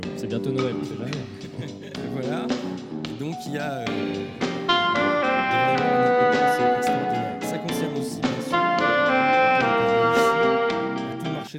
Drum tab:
CC |-------|-------|x------|-------|
HH |xxxxxxx|xxxxxxx|-xxxxxx|xxxxxxx|
SD |--r----|-oo----|--oo---|--o----|
BD |o---o--|o---o--|o---o--|o---o--|

CC |-------|-------|
HH |xxxxxxx|xxxxxxx|
SD |--o----|--o----|
BD |o---o--|o---o--|